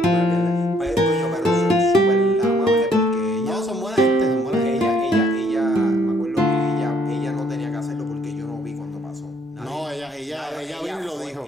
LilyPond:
\new Staff \with { instrumentName = "Nylon-string guitar" } { \time 3/4 \key d \minor \tempo 4 = 52 << { f'4 bes'8 a'16 f'16 g'8. bes'16 | a'4 g'8. f'16 e'4 | <d a f'>2. | } \\ { f4 e8 f8 g8 bes8 | a4 c'8 bes8 a8 g8 | r2. | } >> }